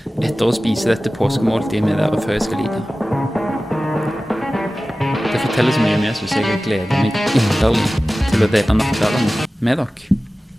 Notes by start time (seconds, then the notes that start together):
0.06 kick, closed hi-hat
0.18 D#3, snare
0.29 snare, closed hi-hat
0.42 kick
0.52 snare, closed hi-hat
0.65 C#4, kick
0.76 G3, snare, closed hi-hat
1.00 closed hi-hat
1.13 kick
1.23 C#3, closed hi-hat
1.36 snare
1.47 G#3, snare, closed hi-hat
1.59 C#4, snare
1.70 kick, closed hi-hat
1.83 D#3, snare
1.94 snare, closed hi-hat
2.06 D#3, kick
2.17 snare, closed hi-hat
2.30 kick
2.41 snare, closed hi-hat
2.53 C#4
2.65 G3, closed hi-hat
2.88 kick, closed hi-hat
3.00 snare
3.11 C#3, snare, closed hi-hat
3.35 G#3, snare, closed hi-hat
3.48 C#4, snare
3.59 kick, closed hi-hat
3.71 D#3, snare
3.83 kick, closed hi-hat
3.94 D#3, snare
4.07 snare, closed hi-hat
4.19 kick
4.30 snare, closed hi-hat
4.42 C#4, kick
4.53 G3, snare, closed hi-hat
4.77 closed hi-hat
4.89 kick
5.01 C#3, closed hi-hat
5.14 snare
5.25 G#3, snare, closed hi-hat
5.37 C#4, snare
5.49 snare, open hi-hat
5.61 D#3
5.84 D#3
6.32 C#4
6.43 G3
6.91 C#3
7.15 G#3
7.26 C#4, snare
7.37 snare
7.50 D#3, snare
7.61 kick, closed hi-hat
7.73 D#3, snare
7.85 snare, closed hi-hat
7.97 D#2, kick
8.08 snare, closed hi-hat
8.21 C#4, kick
8.32 G2 G3, snare, closed hi-hat
8.56 closed hi-hat
8.68 kick
8.80 C#3, closed hi-hat
8.92 snare
9.03 G#3, snare, closed hi-hat
9.16 C#4, snare
9.27 snare, open hi-hat
9.39 D#3